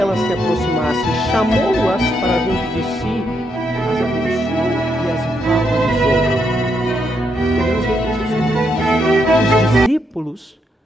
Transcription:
0.00 0.11 C4 soft
0.00 0.12 E4 soft
0.00 0.10 G4 soft
0.00 0.10 E5 soft
0.10 0.19 A1 soft
0.10 0.21 A2 soft
0.10 0.35 A3 soft
0.10 0.34 F#4 soft
0.10 0.33 C5 soft
0.10 0.35 B5 medium
0.34 0.42 A1 soft
0.34 0.45 A2 soft
0.34 0.58 A3 soft
0.34 0.57 F#4 soft
0.34 0.58 F#4 soft
0.34 0.58 C5 soft
0.34 0.59 A5 medium
0.57 0.65 D#2 soft
0.57 0.67 D#2 soft
0.57 0.81 B3 soft
0.57 0.80 F#4 soft
0.57 0.81 F#4 soft
0.57 0.80 B4 soft
0.57 0.82 F#5 medium
0.81 0.89 D#2 soft
0.81 0.90 D#2 soft
0.81 1.03 B3 soft
0.81 1.04 F#4 soft
0.81 1.05 F#4 soft
0.81 1.04 B4 soft
0.81 1.05 B5 medium
1.04 1.12 E1 soft
1.04 1.13 E2 soft
1.04 1.26 B3 soft
1.04 1.26 E4 soft
1.04 1.25 B4 soft
1.04 1.25 E5 soft
1.04 1.28 A5 medium
1.26 1.36 E1 medium
1.26 1.36 E2 medium
1.26 1.50 B3 soft
1.26 1.49 E4 soft
1.26 1.50 B4 soft
1.26 1.49 E5 soft
1.26 1.37 G5 medium
1.50 1.59 A1 medium
1.50 1.60 A2 medium
1.50 1.72 C4 medium
1.50 1.73 E4 medium
1.50 1.74 A4 medium
1.50 1.74 E5 medium
1.50 1.59 E5 medium
1.73 1.83 A1 medium
1.73 1.84 A2 medium
1.73 1.98 C4 soft
1.73 1.98 E4 soft
1.73 1.97 A4 soft
1.73 1.99 E5 soft
1.73 1.81 A5 medium
1.98 2.08 B1 medium
1.98 2.08 B2 soft
1.98 2.23 B3 soft
1.98 2.23 D#4 soft
1.98 2.22 A4 soft
1.98 2.22 B4 soft
1.98 2.11 G5 medium
2.12 2.49 F#5 medium
2.23 2.33 B1 soft
2.23 2.33 B2 soft
2.23 2.49 B3 soft
2.23 2.49 D#4 soft
2.23 2.49 A4 soft
2.23 2.49 B4 soft
2.49 2.59 E1 soft
2.49 2.59 E2 soft
2.49 2.75 B3 soft
2.49 2.75 E4 soft
2.49 2.74 G4 soft
2.49 2.74 B4 soft
2.49 3.00 E5 soft
2.75 2.85 E1 soft
2.75 2.85 E2 soft
2.75 3.01 B3 soft
2.75 3.01 E4 soft
2.75 3.00 G4 soft
2.75 3.00 B4 soft
3.01 3.09 E1 soft
3.01 3.11 E2 soft
3.01 3.26 A3 soft
3.01 3.26 G4 soft
3.01 3.25 B4 soft
3.26 3.35 E1 soft
3.26 3.36 E2 soft
3.26 3.52 B3 soft
3.26 3.51 G4 soft
3.26 3.51 B4 soft
3.50 5.38 E1 medium
3.50 4.45 B3 soft
3.50 3.75 E4 medium
3.50 5.38 E5 medium
3.50 4.43 G5 soft
3.77 4.01 A4 medium
4.01 4.25 G4 medium
4.25 4.33 F#4 medium
4.47 5.38 D4 medium
4.47 5.17 E4 medium
4.47 5.37 G#5 medium
5.40 5.88 A1 medium
5.40 5.87 C4 medium
5.40 5.64 E4 medium
5.40 6.83 E5 medium
5.40 5.85 A5 medium
5.65 5.89 C5 medium
5.89 6.37 G1 medium
5.89 6.78 B3 medium
5.89 6.25 B4 medium
5.89 7.11 B5 medium
6.26 6.38 G4 medium
6.36 7.13 B1 medium
6.36 7.09 F#4 medium
6.85 7.09 D#4 medium
6.85 7.12 D#5 medium
7.11 7.34 B3 medium
7.34 7.79 E2 medium
7.34 7.80 B3 soft
7.34 7.57 G4 medium
7.34 8.26 E5 medium
7.34 7.80 G5 medium
7.59 7.83 C5 medium
7.82 8.30 A1 medium
7.82 8.78 A3 medium
7.82 7.91 B4 medium
7.82 8.30 F#5 soft
8.07 8.30 A4 medium
8.29 8.76 D#2 medium
8.29 8.54 F#4 medium
8.29 8.78 F#5 medium
8.29 8.77 A5 medium
8.55 8.63 B4 medium
8.76 9.24 E2 medium
8.76 9.25 B3 medium
8.76 9.00 A4 loud
8.76 9.22 E5 medium
8.76 9.24 G5 medium
9.01 9.24 G4 medium
9.23 9.69 A1 medium
9.23 9.70 C4 medium
9.23 9.33 E4 loud
9.23 9.69 E5 medium
9.23 9.69 A5 medium
9.49 9.57 A4 loud
9.72 9.86 B1 medium
9.72 9.86 B3 medium
9.72 9.85 G4 loud
9.72 9.86 D#5 medium
9.72 9.86 A5 medium

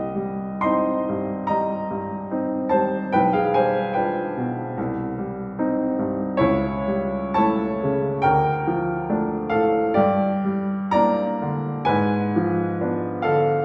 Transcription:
0.00 1.43 C2 soft
0.00 0.59 G4 soft
0.00 0.61 D#5 medium
0.15 0.91 G3 soft
0.61 1.04 C4 soft
0.61 1.05 D#4 soft
0.61 1.45 D#5 soft
0.61 1.48 C6 medium
1.09 1.74 G2 soft
1.47 2.14 G3 soft
1.47 2.67 D#5 soft
1.47 2.71 A#5 medium
1.91 2.56 G2 soft
2.31 2.68 C4 soft
2.31 2.69 D#4 soft
2.69 3.14 G3 soft
2.69 3.10 C5 soft
2.69 3.12 A5 medium
3.12 4.74 B1 soft
3.12 3.33 B4 medium
3.12 3.34 G5 medium
3.33 3.53 G#4 soft
3.33 3.54 F5 medium
3.54 4.21 G3 soft
3.54 3.93 C5 soft
3.54 3.95 G#5 medium
3.93 4.33 D4 soft
3.93 4.33 F4 soft
3.93 5.95 B4 soft
3.93 5.98 G5 soft
4.37 4.78 B2 soft
4.78 6.37 C2 soft
5.18 5.83 G3 soft
5.59 5.95 C4 soft
5.59 5.95 D#4 soft
5.99 6.41 G2 soft
6.37 8.22 C#2 soft
6.37 7.32 E4 soft
6.37 7.34 C#5 medium
6.88 7.65 G3 soft
7.34 7.79 A3 soft
7.34 7.79 E4 soft
7.34 8.21 C#5 medium
7.34 8.24 A5 medium
7.83 8.26 C#3 soft
8.22 9.93 D2 soft
8.22 9.48 A#4 medium
8.22 9.51 G5 medium
8.68 9.36 F3 soft
9.09 9.49 A3 soft
9.09 9.49 D4 soft
9.50 9.97 A2 soft
9.50 9.93 A4 medium
9.50 9.95 F5 medium
9.94 11.87 G2 soft
9.94 10.91 G4 medium
9.94 10.91 D5 medium
10.44 11.25 G3 soft
10.91 11.39 A#3 soft
10.91 11.39 D4 soft
10.91 11.85 D5 medium
10.91 11.89 A#5 medium
11.42 11.90 D3 soft
11.85 13.64 G#2 medium
11.85 13.21 B4 medium
11.85 13.25 G#5 medium
12.36 13.09 F3 soft
12.81 13.23 B3 soft
12.81 13.23 D4 soft
13.22 13.64 D3 soft
13.22 13.64 A4 soft
13.22 13.64 F5 medium

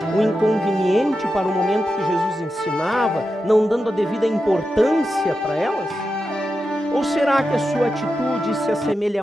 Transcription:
0.00 0.75 D3 medium
0.00 2.19 E3 medium
0.00 0.20 D4 medium
0.00 3.50 E4 medium
0.00 0.42 E4 medium
0.00 0.39 G4 medium
0.00 0.24 E5 loud
0.00 0.23 E5 medium
0.21 3.79 D4 medium
0.21 0.35 D5 medium
0.21 0.26 G6 soft
0.27 0.31 E6 soft
0.31 0.41 A5 medium
0.31 0.37 B5 medium
0.31 0.33 D6 soft
0.37 1.48 G4 medium
0.37 1.49 G4 medium
0.37 1.05 G5 loud
0.37 0.93 G5 medium
0.37 0.42 A5 medium
0.94 1.11 G5 medium
1.05 1.14 B5 medium
1.05 1.08 D6 medium
1.12 1.98 A4 medium
1.12 1.42 A5 medium
1.12 1.50 A5 loud
1.42 1.50 A5 medium
1.48 2.94 G4 medium
1.48 2.28 G4 medium
1.48 1.83 G5 medium
1.48 1.85 G5 loud
1.84 1.97 A5 medium
1.84 1.92 A5 loud
1.91 2.01 G5 medium
1.98 2.56 A4 loud
1.98 2.29 A5 medium
1.98 2.32 A5 loud
2.56 5.49 A4 medium
2.56 2.96 A4 loud
2.56 2.95 A5 loud
2.56 2.96 A5 medium
2.92 5.17 G3 medium
2.92 4.80 G4 medium
2.92 3.30 G4 medium
2.92 3.12 G5 loud
2.92 3.15 G5 medium
3.13 3.34 E5 medium
3.13 3.31 E5 medium
3.32 3.41 D5 medium
3.40 3.49 E5 medium
3.48 3.58 D5 medium
3.56 3.66 E5 medium
3.65 3.74 D5 medium
3.73 3.83 E5 medium
3.79 4.39 D4 medium
3.79 4.43 D4 medium
3.79 4.08 D5 medium
3.79 4.10 D5 medium
4.04 6.21 E4 medium
4.04 4.16 E5 medium
4.04 4.47 E5 medium
4.14 4.23 D5 medium
4.21 4.46 E5 medium
4.43 6.27 D4 medium
4.43 4.82 D4 medium
4.43 4.84 D5 medium
4.43 4.85 D5 medium
4.81 4.89 G4 medium
4.81 5.91 G4 medium
4.81 5.38 G5 medium
4.81 5.58 G5 loud
4.89 4.96 G4 medium
4.96 5.02 G4 medium
5.02 5.10 G4 medium
5.10 5.18 G4 medium
5.19 5.26 G4 medium
5.27 5.33 G4 medium
5.34 5.40 G4 medium
5.39 5.47 G4 medium
5.39 5.55 G5 medium
5.48 5.55 G4 medium
5.55 5.63 G4 medium
5.55 5.85 A5 loud
5.55 5.64 A5 medium
5.62 5.70 G4 medium
5.62 5.71 G5 medium
5.70 5.76 G4 medium
5.70 5.93 A5 medium
5.77 5.91 G4 medium
5.86 8.10 G3 medium
5.86 5.95 A5 medium
5.91 6.94 G4 medium
5.91 6.66 G4 medium
5.91 6.01 G5 loud
5.91 6.32 G5 loud
5.99 6.08 A5 medium
6.06 6.30 G5 loud
6.21 7.01 E4 medium
6.27 6.63 D4 medium
6.27 6.64 D5 medium
6.27 6.66 D5 loud
6.64 7.39 D4 medium
6.64 7.38 D4 medium
6.64 7.02 D5 medium
6.68 6.97 D5 medium
6.94 7.75 G4 medium
6.94 7.04 G5 medium
7.01 7.93 E4 medium
7.01 7.38 E5 medium
7.01 7.41 E5 loud
7.38 8.80 D3 medium
7.38 7.95 D4 medium
7.38 8.48 D4 medium
7.38 7.75 D5 medium
7.38 7.77 D5 loud
7.74 8.93 G4 medium
7.74 7.95 G5 medium
7.74 7.94 G5 loud
7.93 8.00 E4 medium
7.93 8.86 E4 medium
7.93 8.51 E5 loud
7.93 8.58 E5 medium
8.01 8.08 E4 medium
8.09 8.16 E4 medium
8.16 8.22 E4 medium
8.22 8.31 E4 medium
8.31 8.37 E4 medium
8.38 8.93 E4 medium
8.48 8.84 D4 medium
8.48 8.84 D5 medium
8.77 8.85 E5 medium
8.82 8.93 D3 medium
8.82 8.93 D4 medium
8.82 8.91 D4 medium
8.82 8.93 D5 medium
8.82 8.93 D5 loud

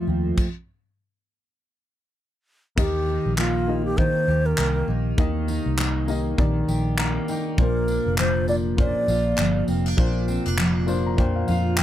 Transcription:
0.00 0.45 F2 medium
0.00 0.45 F3 medium
0.00 0.45 A3 medium
0.00 0.38 F4 medium
0.07 0.32 D#2 medium
0.07 0.45 C4 medium
0.37 kick medium
0.37 crash medium
2.76 3.17 D#2 medium
2.76 3.96 D#3 medium
2.76 3.59 A#3 medium
2.76 3.59 D#4 medium
2.76 3.60 G4 medium
2.76 3.34 G4 medium
2.76 3.60 D#5 medium
2.76 kick loud
2.76 crash medium
3.07 4.87 D#4 medium
3.26 4.12 A#1 medium
3.37 4.58 A#3 medium
3.37 3.83 F4 medium
3.37 clap loud
3.68 3.95 A#3 medium
3.68 3.95 D#4 medium
3.68 3.96 G4 medium
3.68 3.96 D#5 medium
3.85 3.99 G4 medium
3.97 5.17 D#3 medium
3.97 5.06 A#3 medium
3.97 5.07 D#4 medium
3.97 5.07 G4 medium
3.97 4.47 C5 medium
3.97 5.07 D#5 medium
3.97 kick medium
4.28 4.53 D#2 medium
4.28 6.67 G4 medium
4.46 4.88 A#4 medium
4.58 4.83 C2 medium
4.58 5.78 A#3 medium
4.58 clap loud
4.88 5.13 A#1 medium
4.88 5.47 D#4 medium
5.17 5.58 D#2 loud
5.17 6.37 D#3 medium
5.17 5.99 A#3 medium
5.17 6.00 D#4 medium
5.17 6.00 G4 medium
5.17 6.00 D#5 medium
5.17 kick loud
5.48 7.28 D#4 medium
5.48 tambourine medium
5.66 6.35 C2 medium
5.78 6.98 A#3 medium
5.78 clap loud
6.08 6.35 A#3 medium
6.08 6.36 D#4 medium
6.08 6.36 G4 medium
6.08 6.36 D#5 medium
6.08 tambourine medium
6.38 6.63 A#1 medium
6.38 7.65 D#3 medium
6.38 7.47 A#3 medium
6.38 7.47 D#4 medium
6.38 7.47 G4 medium
6.38 7.48 D5 medium
6.38 kick medium
6.68 7.17 A#1 medium
6.68 7.65 G4 medium
6.68 tambourine medium
6.98 9.71 A#3 medium
6.98 7.27 A#5 medium
6.98 clap loud
7.28 7.66 D#4 medium
7.28 7.57 G5 medium
7.28 tambourine medium
7.58 7.98 A#1 loud
7.58 8.77 A#2 medium
7.58 8.40 A#3 medium
7.58 8.40 D4 medium
7.58 8.40 F4 medium
7.58 8.15 A#4 medium
7.58 8.41 C5 medium
7.58 kick loud
7.88 9.68 D4 medium
7.88 tambourine medium
8.06 8.92 F1 medium
8.18 9.37 F3 medium
8.18 8.46 C5 medium
8.18 clap loud
8.48 8.75 A#3 medium
8.48 8.75 D4 medium
8.48 8.76 F4 medium
8.48 8.55 D5 loud
8.48 8.76 D5 medium
8.48 tambourine medium
8.77 9.97 A#2 medium
8.77 9.86 A#3 medium
8.77 8.86 C#4 medium
8.77 9.87 F4 medium
8.77 9.87 C5 medium
8.77 9.65 D5 medium
8.77 kick medium
8.84 9.90 D4 medium
9.08 9.33 A#1 medium
9.08 11.48 F4 medium
9.08 tambourine medium
9.38 9.63 G1 medium
9.38 10.56 F3 medium
9.38 clap loud
9.68 9.93 F1 medium
9.68 9.86 C4 medium
9.68 tambourine medium
9.86 10.27 D4 medium
9.97 10.37 A#1 medium
9.97 11.17 A#2 medium
9.97 10.79 A#3 medium
9.97 10.79 D4 medium
9.97 10.80 F4 medium
9.97 10.80 C5 medium
9.97 kick loud
10.28 10.46 C4 medium
10.28 tambourine medium
10.46 11.15 F1 medium
10.46 11.82 D4 medium
10.58 11.77 F3 medium
10.58 clap loud
10.86 11.14 A#3 medium
10.86 11.15 D4 medium
10.86 11.15 F4 medium
10.86 11.16 C5 medium
10.86 11.05 C6 medium
10.86 tambourine medium
11.06 11.18 A#5 medium
11.17 11.43 F2 medium
11.17 11.82 A#2 medium
11.17 11.82 A#3 medium
11.17 11.82 D4 medium
11.17 11.82 F4 medium
11.17 11.82 C5 medium
11.17 11.35 G5 medium
11.17 kick medium
11.36 11.46 F5 medium
11.48 11.82 F2 medium
11.48 11.82 F4 medium
11.48 11.76 F5 medium
11.48 tambourine medium
11.78 11.82 F3 medium
11.78 11.82 G5 medium
11.78 clap loud

